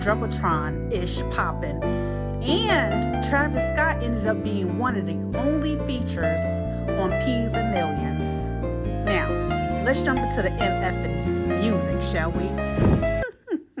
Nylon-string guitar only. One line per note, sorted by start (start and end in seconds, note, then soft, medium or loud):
0.07 0.93 D3 medium
0.07 0.35 C4 medium
0.07 0.35 F#4 medium
0.07 0.35 B4 medium
0.50 1.13 C4 medium
0.50 1.13 F#4 medium
0.50 1.13 B4 medium
0.95 1.80 A2 soft
1.16 1.79 C4 medium
1.16 1.79 F#4 medium
1.16 1.79 B4 medium
1.83 2.68 G3 medium
1.83 2.45 B3 medium
1.83 2.45 F4 medium
1.83 2.45 A4 medium
2.47 2.88 B3 medium
2.47 2.88 F4 medium
2.47 2.88 A4 medium
2.69 3.55 D3 medium
2.93 3.33 B3 medium
2.93 3.33 F4 medium
2.93 3.33 A4 medium
3.37 4.20 A3 medium
3.37 4.21 D4 medium
3.37 4.21 E4 medium
3.58 4.43 C3 medium
4.24 4.64 A3 medium
4.24 4.64 D4 medium
4.24 4.65 E4 medium
4.47 5.32 G3 medium
4.68 5.30 A3 medium
4.68 5.30 D4 medium
4.68 5.30 E4 medium
5.33 6.19 A#3 medium
5.33 5.62 D4 medium
5.33 5.62 A4 medium
5.33 5.62 C5 medium
5.79 6.40 D4 medium
5.79 6.41 A4 medium
5.79 6.40 C5 medium
6.23 7.07 F3 medium
6.44 6.84 D4 medium
6.44 6.84 A4 medium
6.44 6.84 C5 medium
6.87 7.49 A3 medium
6.87 7.49 E4 medium
6.87 7.49 G4 medium
7.10 7.95 C3 medium
7.52 7.82 A3 medium
7.52 7.82 E4 medium
7.52 7.82 G4 medium
7.97 8.83 D#3 soft
7.97 8.10 A#3 soft
7.97 8.10 C#4 soft
7.97 8.10 G4 medium
8.19 8.59 A#3 medium
8.19 8.59 C#4 medium
8.19 8.59 G4 medium
8.62 9.24 D#4 medium
8.62 9.24 F4 medium
8.62 9.25 C5 medium
8.85 9.70 G#3 medium
9.28 9.72 D#4 medium
9.28 9.72 F4 medium
9.28 9.72 C5 medium
9.73 10.58 D#3 medium
9.94 10.56 D#4 medium
9.94 10.56 F4 medium
9.94 10.57 C5 medium
10.59 11.45 A#2 medium
10.59 11.22 G#3 medium
10.59 11.22 C#4 medium
10.59 11.22 F4 medium
11.25 11.88 G#3 medium
11.25 11.88 C#4 medium
11.25 11.88 F4 medium
11.47 12.33 F3 medium
11.91 12.21 G#3 medium
11.91 12.21 C#4 medium
11.91 12.21 F4 medium
12.34 13.20 C#3 medium
12.34 12.75 G#3 medium
12.34 12.75 C#4 medium
12.34 12.75 E4 medium
12.79 13.23 G#3 medium
12.79 13.23 C#4 medium
12.79 13.23 E4 medium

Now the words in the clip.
Jumbotron ish poppin'. And Travis Scott ended up being one of the only features on Peas and Millions. Now, let's jump into the MF and music, shall we?